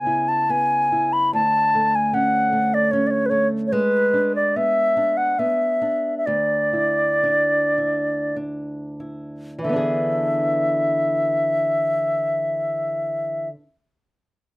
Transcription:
0.00 1.33 C#3 medium
0.00 0.48 B3 soft
0.00 0.30 G#5 medium
0.06 0.91 E4 soft
0.28 0.52 A5 medium
0.49 1.41 B3 soft
0.49 1.14 G#5 medium
0.92 1.42 E4 soft
1.13 1.33 B5 medium
1.33 3.74 D2 soft
1.33 1.97 A5 medium
1.75 2.51 A3 soft
1.95 2.16 G#5 medium
2.13 2.92 C#4 soft
2.13 2.76 F#5 medium
2.53 3.30 A3 soft
2.74 2.93 D5 medium
2.91 3.82 C#4 soft
2.91 3.08 C#5 medium
3.07 3.27 C#5 medium
3.07 3.12 D5 soft
3.26 3.31 B4 soft
3.26 3.48 C#5 medium
3.31 3.81 A3 soft
3.67 3.74 C#5 soft
3.72 6.26 G#3 medium
3.72 4.35 B4 medium
4.14 4.96 D4 soft
4.36 4.58 D5 medium
4.56 5.38 B3 soft
4.56 5.19 E5 medium
4.97 5.81 D4 soft
5.17 5.40 F#5 medium
5.39 6.35 B3 soft
5.39 6.17 E5 medium
5.82 6.73 D4 soft
6.18 6.27 E5 soft
6.26 9.63 D2 medium
6.26 8.36 D5 medium
6.73 7.77 E4 soft
7.23 8.36 D4 soft
7.78 9.00 E4 soft
8.36 9.69 D4 soft
9.00 9.72 E4 soft
9.59 13.48 E3 soft
9.59 13.48 E5 soft
9.64 13.54 D3 soft
9.69 13.59 B3 soft
9.69 13.63 D4 soft
9.76 13.66 G#4 soft

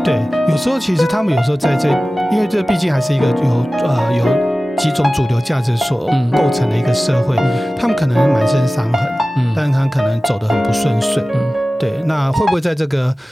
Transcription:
0.00 1.58 F3 medium
0.00 1.59 B3 medium
0.00 1.59 C#4 medium
0.00 1.59 D#4 medium
0.00 1.60 A#5 medium
0.06 0.12 D#5 medium
0.33 1.01 D#5 loud
0.99 1.32 B4 loud
1.31 1.37 E5 medium
1.37 1.43 F5 medium
1.62 1.87 F3 medium
1.62 1.89 B3 soft
1.62 1.87 C#4 soft
1.62 1.89 D#4 soft
1.62 1.88 A#4 medium
1.62 1.88 F5 medium
1.87 3.17 F3 medium
1.87 3.16 F#3 medium
1.87 3.17 C#4 medium
1.87 3.17 A#4 medium
1.87 1.97 F#5 medium
2.17 2.70 F#5 medium
2.69 2.75 F5 medium
2.95 3.69 D#5 medium
3.19 4.22 F3 medium
3.19 4.22 B3 medium
3.19 4.22 C#4 medium
3.19 4.22 D#4 medium
3.19 4.23 A#4 medium
3.72 3.97 D#5 medium
3.72 3.96 G#5 medium
3.98 4.26 C#5 medium
3.98 4.22 A#5 medium
4.23 6.29 F#3 medium
4.23 6.29 C#4 medium
4.23 6.29 D#4 medium
4.23 6.29 F4 medium
4.23 6.30 G#4 medium
4.23 4.79 D#5 medium
4.78 5.04 F5 medium
5.04 5.84 G#5 loud
5.81 5.87 F5 medium
6.08 6.13 F#5 medium
6.32 7.36 F3 medium
6.32 7.35 F#3 medium
6.32 7.35 C#4 medium
6.32 7.36 D#4 medium
6.32 7.36 G#4 medium
6.32 6.87 F#5 medium
6.85 7.12 D#5 medium
7.12 7.18 C#5 medium
7.38 8.16 F#3 medium
7.38 8.15 C#4 soft
7.38 8.15 D#4 soft
7.38 8.17 F4 soft
7.38 8.17 A#4 medium
7.38 7.92 F5 loud
7.89 7.95 D#5 medium
8.15 10.21 F3 medium
8.15 10.21 C#4 medium
8.15 10.21 D#4 medium
8.15 10.22 A4 medium
8.15 8.40 C#5 medium
8.41 8.95 D#5 loud
8.94 9.19 F5 loud
9.20 10.01 A5 loud
9.99 10.05 D#5 medium
10.24 10.30 F5 medium
10.50 12.54 G#3 medium
10.50 12.54 C#4 medium
10.50 12.54 F4 medium
10.50 12.54 A#4 medium
10.50 10.99 F5 loud
11.02 11.27 D#5 medium
11.29 11.53 C#5 medium
11.54 12.04 C#5 medium
12.34 12.48 A#5 loud
12.47 12.54 G#5 loud

